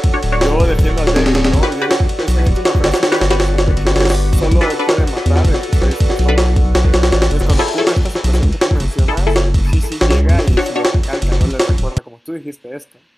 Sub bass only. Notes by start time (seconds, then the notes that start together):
0.23 D1
0.79 D1
0.97 D1
1.53 G1
2.28 B1
2.46 D1
2.83 G1
3.21 G1
3.77 G1
3.95 G1
4.51 B1
5.26 E2
5.45 F#1
5.82 B1
6.19 B1
6.75 B1
6.94 B1
7.12 A1
7.31 F#1
7.41 F#1
7.50 F#1
8.24 B1
8.43 C#2
8.80 F#1
9.17 F#1
10.01 A1
10.10 C#2
10.29 F#2
10.47 D1
11.22 F#1
11.41 A1
11.78 D1